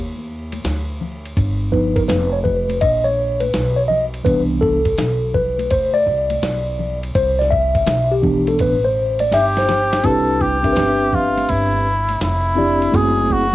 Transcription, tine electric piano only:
1.72 2.25 F3 medium
1.72 2.25 B3 medium
1.72 2.25 D#4 medium
1.72 1.97 B4 medium
1.96 2.02 A#4 medium
2.08 2.31 B4 medium
2.33 2.38 C#5 medium
2.44 2.82 B4 medium
2.81 3.06 D#5 medium
3.04 3.42 C#5 medium
3.40 3.78 B4 medium
3.76 3.82 C#5 medium
3.88 4.05 D#5 medium
4.24 4.77 E3 medium
4.24 4.78 B3 medium
4.24 4.78 D4 medium
4.24 4.41 B4 loud
4.61 5.36 A4 medium
5.34 5.72 B4 medium
5.71 5.95 C5 loud
5.94 6.99 D5 loud
7.15 7.40 C5 loud
7.39 7.52 D5 medium
7.51 8.13 E5 loud
8.12 8.49 G4 medium
8.22 8.75 E3 medium
8.22 8.76 B3 medium
8.22 8.76 D4 medium
8.48 8.60 A4 medium
8.61 8.85 B4 loud
8.85 9.21 C5 medium
9.20 9.33 D5 medium
9.34 9.44 E5 loud
9.58 10.02 C5 medium
10.03 10.56 C4 medium
10.03 10.56 D4 medium
10.03 10.56 E4 medium
10.03 10.57 G4 medium
10.03 10.57 B4 medium
10.63 11.87 C4 medium
10.63 11.87 D4 medium
10.63 11.88 G4 medium
10.63 10.70 A#4 medium
10.63 11.87 E5 medium
10.73 11.91 B4 medium
12.55 12.90 C4 medium
12.55 12.90 D4 medium
12.55 12.90 E4 medium
12.55 12.91 G4 medium
12.55 12.91 D5 medium
12.92 13.45 A3 medium
12.92 13.45 C4 medium
12.92 13.45 E4 medium
12.92 13.46 F#4 medium
12.92 13.46 G#4 medium

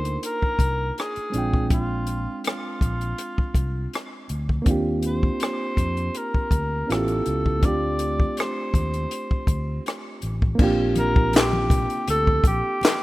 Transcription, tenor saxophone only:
0.00 0.19 C5 medium
0.25 0.94 A#4 loud
1.00 1.68 G#4 medium
1.73 2.42 F4 medium
2.48 3.90 F4 medium
5.07 6.19 C5 medium
6.17 6.93 A#4 medium
6.91 7.66 A4 medium
7.65 8.41 D5 loud
8.39 9.86 C5 medium
10.99 11.37 A#4 loud
11.35 12.08 G4 loud
12.10 12.43 A4 loud
12.47 13.02 G4 loud

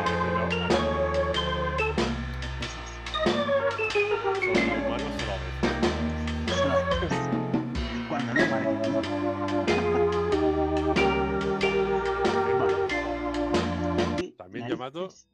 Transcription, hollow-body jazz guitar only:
0.00 0.66 F3 medium
0.00 0.66 A3 medium
0.00 0.66 D#4 medium
0.00 0.66 G#4 medium
0.70 1.69 F3 medium
0.70 1.69 A3 medium
0.70 1.70 D#4 medium
0.70 1.70 G#4 medium
4.55 5.19 G#3 medium
4.55 5.19 C#4 medium
4.55 5.19 D4 medium
5.63 6.43 A#3 medium
5.63 6.43 D#4 medium
5.63 6.44 G4 medium
7.11 7.51 F3 medium
7.11 7.51 A3 medium
7.11 7.51 D#4 medium
7.11 7.51 G#4 medium
10.96 11.96 D#3 medium
10.96 11.96 G3 medium
10.96 11.96 C#4 medium

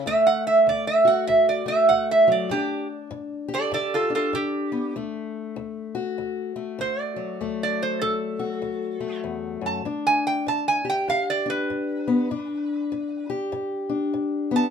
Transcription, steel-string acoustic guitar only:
0.06 0.62 D2 medium
0.06 1.65 A3 medium
0.67 1.23 D2 medium
1.05 2.48 F#4 medium
1.28 1.85 D2 medium
1.66 2.51 A3 medium
1.90 2.46 D2 medium
2.28 2.51 F#3 medium
2.49 3.06 G2 medium
2.49 4.09 D4 medium
3.11 3.68 G2 medium
3.48 4.92 G4 medium
3.72 4.29 G2 medium
4.10 4.96 D4 medium
4.33 4.90 G2 medium
4.72 4.93 B3 medium
4.96 5.52 D2 medium
4.96 6.55 A3 medium
5.56 6.13 D2 medium
5.95 7.38 F#4 medium
6.18 6.74 D2 medium
6.56 7.40 A3 medium
6.79 7.35 D2 medium
7.16 9.85 F#3 medium
7.41 7.97 D2 medium
7.41 8.99 A3 medium
8.02 8.58 D2 medium
8.39 9.83 F#4 medium
8.62 9.19 D2 medium
9.00 9.85 A3 medium
9.23 9.61 E2 medium
9.61 9.85 F#2 medium
9.85 10.42 G2 medium
9.85 11.45 D4 medium
10.46 11.03 G2 medium
10.85 12.28 G4 medium
11.08 11.64 G2 medium
11.46 12.31 D4 medium
11.70 12.26 G2 medium
12.08 12.28 B3 medium
12.31 12.87 G2 medium
12.31 13.89 D4 medium
12.92 13.48 G2 medium
13.30 14.71 G4 medium
13.52 14.09 G2 medium
13.89 14.71 D4 medium
14.14 14.70 G2 medium
14.51 14.71 B3 medium

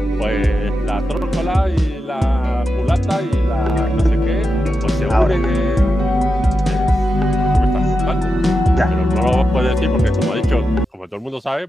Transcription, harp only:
2.21 2.88 B3 medium
2.44 3.10 D4 medium
2.66 3.32 B4 medium
2.89 4.21 B3 medium
3.10 3.77 D4 medium
3.32 5.37 B4 medium
3.77 4.72 D4 medium
4.22 4.88 B3 medium
4.44 5.10 G4 medium
4.66 5.32 C#5 medium
4.88 5.55 B3 medium
5.11 6.05 G4 medium
5.33 7.24 C#5 medium
5.55 8.66 B3 medium
5.77 6.42 G3 medium
5.99 6.66 F#4 medium
6.21 6.88 B5 medium
6.44 7.60 G3 medium
6.66 7.32 F#4 medium
6.89 8.24 B5 medium
7.33 9.76 F#4 medium
7.77 8.42 F#3 medium
7.99 8.66 E4 medium
8.21 8.88 A5 medium
8.43 9.09 F#3 medium
8.67 10.85 E4 medium
8.88 10.33 A5 medium
9.11 9.38 F#3 medium
9.33 9.99 B3 loud
9.55 10.21 D4 medium
9.77 10.43 B4 medium
10.00 10.85 B3 medium
10.21 10.85 D4 medium
10.43 10.85 B4 medium

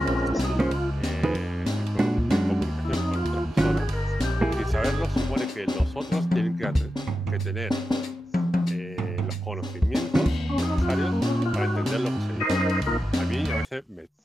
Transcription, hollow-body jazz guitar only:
0.59 0.70 A#3 medium
0.59 0.70 C#4 medium
0.59 0.71 G#4 medium
0.59 0.71 C5 medium
1.23 1.34 F3 medium
1.23 1.34 D#4 medium
1.23 1.34 G#4 medium
1.23 1.34 B4 medium
1.99 2.17 G#3 medium
1.99 2.17 D4 medium
1.99 2.17 F#4 medium
2.31 2.62 G#3 medium
2.31 2.63 D4 soft
2.31 2.63 F#4 medium
3.57 3.75 D#3 medium
3.57 3.75 F#3 medium
3.57 3.75 C#4 medium
3.57 3.76 F4 medium
4.41 4.52 A#3 medium
4.41 4.52 E4 medium
4.41 4.52 G#4 medium
10.15 10.25 D#3 medium
10.15 10.26 F#3 medium
10.15 10.26 C#4 medium
10.15 10.26 F4 medium

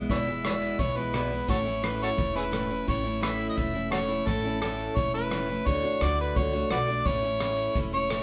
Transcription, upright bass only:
0.10 0.70 E1 medium
0.79 1.40 B1 medium
1.49 2.09 A1 medium
2.18 2.79 E1 medium
2.88 3.49 A1 medium
3.57 4.18 E1 medium
4.27 4.88 A1 medium
4.96 5.57 E1 medium
5.67 5.97 D2 medium
6.01 6.31 D2 medium
6.36 6.66 C#2 medium
6.72 7.01 B1 medium
7.06 7.67 A1 medium
7.75 8.22 E1 medium

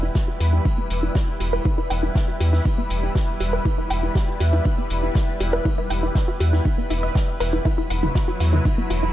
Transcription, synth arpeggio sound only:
0.03 0.11 E4 medium
0.15 0.27 G4 medium
0.28 0.33 F#4 medium
0.40 0.45 G4 medium
0.53 0.58 E4 medium
0.65 0.73 D#4 medium
0.78 0.86 B3 medium
1.03 1.11 E4 medium
1.15 1.27 G4 medium
1.40 1.45 G4 medium
1.53 1.65 B4 loud
1.65 1.73 E4 loud
1.78 1.86 E4 loud
1.90 1.98 G5 loud
2.03 2.11 E4 medium
2.15 2.27 G4 medium
2.28 2.33 F#4 medium
2.40 2.45 G4 medium
2.53 2.58 E4 medium
2.65 2.73 D#4 medium
2.78 2.86 B3 medium
3.03 3.11 E4 medium
3.15 3.27 G4 medium
3.40 3.45 G4 medium
3.53 3.65 B4 loud
3.65 3.73 E4 loud
3.78 3.86 E4 loud
3.90 3.98 G5 loud
4.03 4.11 E4 medium
4.15 4.27 G4 medium
4.28 4.33 F#4 medium
4.40 4.45 G4 medium
4.53 4.58 E4 medium
4.65 4.74 D#4 medium
4.78 4.86 B3 medium
5.03 5.11 E4 medium
5.15 5.27 G4 medium
5.41 5.45 G4 medium
5.53 5.65 B4 loud
5.65 5.73 E4 loud
5.78 5.86 E4 loud
5.90 5.98 G5 loud
6.03 6.11 E4 medium
6.15 6.27 G4 medium
6.28 6.33 F#4 medium
6.40 6.45 G4 medium
6.53 6.58 E4 medium
6.65 6.73 D#4 medium
6.78 6.86 B3 medium
6.90 7.02 E4 loud
7.03 7.15 E5 loud
7.15 7.27 G5 medium
7.40 7.52 B4 medium
7.53 7.58 E4 medium
7.65 7.73 E4 loud
7.78 7.86 E4 loud
7.90 7.98 F#5 loud
8.03 8.11 E4 medium
8.15 8.27 F#4 medium
8.28 8.33 F#4 medium
8.40 8.45 F#4 medium
8.53 8.58 E4 medium
8.65 8.73 D#4 medium
8.78 8.86 B3 medium
8.90 9.02 F#4 medium
9.03 9.11 E4 medium

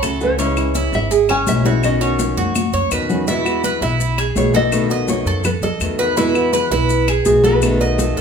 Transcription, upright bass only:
0.02 0.87 C#2 medium
0.92 1.43 G#1 medium
1.47 2.31 B1 medium
2.37 2.71 F#2 medium
2.73 2.90 F#2 medium
2.91 3.76 E2 medium
3.81 4.32 B1 medium
4.36 5.21 B1 medium
5.25 5.60 F#2 medium
5.62 5.79 F#2 medium
5.81 6.65 E2 medium
6.71 7.22 B1 medium
7.25 8.11 B1 medium
8.16 8.20 F#2 medium

